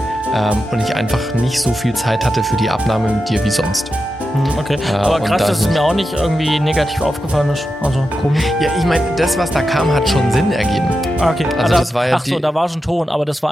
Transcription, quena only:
0.00 0.53 A5 loud
0.52 0.66 G5 medium
0.66 1.09 F5 medium
1.08 1.51 D5 medium
1.64 1.91 F5 loud
1.94 2.75 A5 loud
2.77 2.95 G5 medium
2.93 3.34 F5 medium
3.34 3.74 D5 medium
3.91 4.21 G5 medium
4.19 4.78 A5 medium
5.06 5.18 G5 medium
5.20 5.59 F5 medium
5.63 6.01 D5 medium
6.18 6.44 F5 medium
6.46 6.59 A5 medium
6.60 6.98 G5 loud
7.02 7.08 F5 medium
7.28 8.08 D5 medium
8.43 8.85 G5 loud
8.84 9.27 F5 loud
9.25 9.52 D5 medium
9.52 9.83 E5 loud
9.82 10.09 A5 loud
10.08 10.49 G5 loud
10.62 11.06 G5 loud
11.05 11.46 F5 loud
11.47 11.76 D5 medium
11.74 11.83 F5 loud

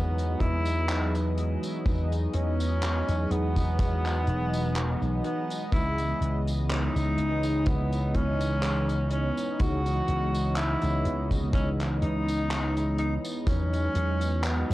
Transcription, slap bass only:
0.00 0.40 E2 medium
0.41 1.55 E2 medium
1.86 2.26 E2 loud
2.34 3.01 E2 medium
3.09 3.27 E2 loud
3.31 4.27 E2 medium
4.27 4.94 E1 medium
5.02 5.20 B1 medium
5.72 6.12 C#2 loud
6.21 6.88 C#2 medium
6.95 7.14 C#2 loud
7.17 8.14 C#2 medium
8.15 9.30 C#2 medium
9.60 10.00 C#2 loud
10.08 10.75 C#2 medium
10.83 11.01 C#2 loud
11.05 12.01 C#2 medium
12.02 13.17 C#2 medium
13.47 13.87 E2 loud
13.96 14.62 E2 medium
14.70 14.73 E2 loud

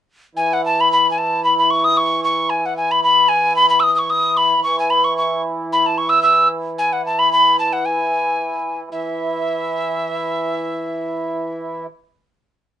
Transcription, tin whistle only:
0.37 0.55 G#5 medium
0.53 0.64 F#5 medium
0.65 0.82 A5 medium
0.81 0.91 B5 medium
0.92 1.10 B5 medium
1.11 1.19 G#5 medium
1.18 1.44 A5 medium
1.44 1.57 B5 medium
1.58 1.72 B5 medium
1.70 1.86 C#6 medium
1.84 1.99 D#6 loud
1.97 2.23 C#6 loud
2.24 2.51 C#6 medium
2.50 2.67 G#5 medium
2.66 2.76 F#5 medium
2.77 2.93 G#5 medium
2.91 3.03 B5 medium
3.03 3.30 B5 medium
3.29 3.55 G#5 medium
3.56 3.69 B5 loud
3.70 3.81 B5 medium
3.80 3.94 D#6 medium
3.80 3.85 E6 medium
3.95 4.11 C#6 medium
3.95 4.00 D#6 medium
4.10 4.38 D#6 medium
4.37 4.63 B5 medium
4.63 4.77 C#6 medium
4.79 4.92 G#5 medium
4.90 5.06 B5 medium
5.04 5.17 C#6 medium
5.18 5.42 C#6 medium
5.72 5.88 B5 medium
5.86 5.99 A5 medium
5.98 6.11 C#6 medium
6.09 6.22 E6 loud
6.23 6.48 E6 medium
6.78 6.94 G#5 medium
6.93 7.04 F#5 medium
7.06 7.20 A5 medium
7.19 7.31 B5 loud
7.32 7.57 B5 loud
7.59 7.74 A5 medium
7.73 7.87 F#5 medium
7.85 8.80 G#5 medium
8.92 11.84 E5 medium

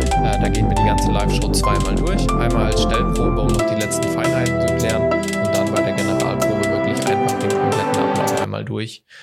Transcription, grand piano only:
0.11 0.69 G5 medium
0.76 1.56 A5 medium
1.63 2.21 C6 medium
2.29 2.86 D6 medium
2.94 3.51 D6 medium
3.59 4.16 E4 medium
3.59 4.16 E5 medium
4.24 5.03 E4 medium
4.24 5.03 E5 medium
5.11 5.69 E4 medium
5.11 5.69 E5 medium
5.76 6.34 E4 medium
5.76 6.34 E5 medium
6.42 6.99 E4 medium
6.42 6.99 E5 medium
7.07 7.64 G4 medium
7.07 7.64 G5 loud
7.72 8.44 A4 medium
7.72 8.44 A5 medium

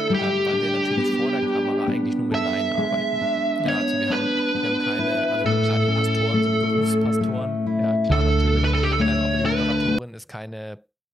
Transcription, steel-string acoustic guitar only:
0.00 0.93 D3 soft
0.00 0.97 A3 soft
0.00 0.53 D4 soft
0.00 0.19 E4 soft
0.10 2.77 G3 medium
0.53 1.42 D4 soft
0.97 1.87 B3 soft
1.42 3.21 D4 soft
1.87 3.65 B3 soft
2.31 2.85 A4 soft
2.78 5.44 G#3 medium
3.21 4.09 D4 soft
3.65 4.54 B3 soft
4.10 5.53 D4 soft
4.55 5.53 B3 soft
4.99 7.66 E4 soft
5.44 8.11 A2 medium
5.88 6.76 C#4 soft
6.34 7.20 A3 soft
6.77 8.20 C#4 soft
7.21 8.99 A3 soft
7.66 8.20 E4 soft
8.09 9.98 D3 medium
8.55 9.42 D4 soft
8.99 9.86 A3 soft
9.44 9.98 D4 soft
9.87 9.98 A3 soft

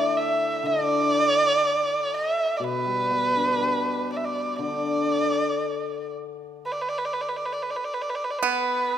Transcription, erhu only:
0.00 0.18 D5 medium
0.17 0.68 E5 medium
0.67 2.16 D5 loud
2.14 2.59 E5 medium
2.57 2.66 D5 medium
2.64 4.11 B4 medium
4.12 4.18 D5 medium
4.17 4.27 E5 medium
4.25 4.60 D5 medium
4.61 6.10 D5 medium
6.66 6.73 B4 medium
6.72 6.83 D5 medium
6.81 6.90 B4 medium
6.89 7.00 D5 medium
6.98 7.07 B4 medium
7.05 7.15 D5 medium
7.14 7.23 B4 medium
7.21 7.30 D5 medium
7.29 7.38 B4 medium
7.37 7.47 D5 medium
7.45 7.55 B4 medium
7.53 7.64 D5 medium
7.63 7.72 B4 medium
7.70 7.78 D5 medium
7.76 7.86 B4 medium
7.84 7.95 D5 medium
7.94 8.03 B4 medium
8.02 8.11 D5 medium
8.10 8.17 B4 medium
8.15 8.26 D5 medium
8.24 8.32 B4 medium
8.30 8.40 D5 medium
8.39 8.98 B4 medium

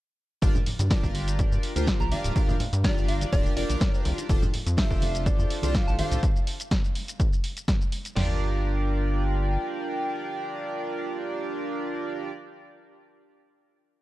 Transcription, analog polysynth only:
0.42 0.55 D4 loud
0.42 0.55 F4 medium
0.42 0.55 G4 medium
0.42 0.55 A#4 medium
0.42 0.56 D5 loud
0.90 1.73 D4 medium
0.90 1.73 F4 medium
0.90 1.73 G4 medium
0.90 1.73 A#4 medium
0.90 1.73 D5 medium
1.76 2.09 D4 medium
1.76 2.09 F4 medium
1.76 2.09 G4 medium
1.76 2.09 A#4 medium
1.76 2.09 C5 medium
2.11 2.33 D4 medium
2.11 2.33 F4 medium
2.11 2.33 G4 medium
2.11 2.33 A#4 medium
2.11 2.33 D5 medium
2.35 2.56 D4 medium
2.35 2.56 F4 medium
2.35 2.56 G4 medium
2.35 2.56 A#4 medium
2.35 2.56 D5 loud
2.84 3.30 D4 loud
2.84 3.30 F4 medium
2.84 3.30 G4 medium
2.84 3.30 A#4 medium
2.84 3.30 D5 loud
3.32 3.52 D4 loud
3.32 3.53 F4 medium
3.32 3.53 G4 medium
3.32 3.53 A#4 medium
3.32 3.53 D5 loud
3.56 4.26 D4 medium
3.56 4.26 F4 medium
3.56 4.27 G4 medium
3.56 4.27 A#4 medium
3.56 4.27 D5 medium
4.29 4.42 D4 loud
4.29 4.42 F4 medium
4.29 4.43 G4 medium
4.29 4.43 A4 medium
4.29 4.43 C5 loud
4.77 5.60 D4 medium
4.77 5.60 F4 medium
4.77 5.60 G4 medium
4.77 5.60 A4 medium
4.77 5.60 C5 medium
5.63 5.96 D4 medium
5.63 5.96 F4 medium
5.63 5.96 G4 medium
5.63 5.96 A4 medium
5.63 5.96 C5 medium
5.98 6.20 D4 medium
5.98 6.20 F4 medium
5.98 6.20 G4 medium
5.98 6.20 A4 medium
5.98 6.20 C5 loud
8.15 12.30 D4 medium
8.15 12.30 F4 medium
8.15 12.30 G4 medium
8.15 12.31 A#4 medium
8.15 12.31 D5 loud

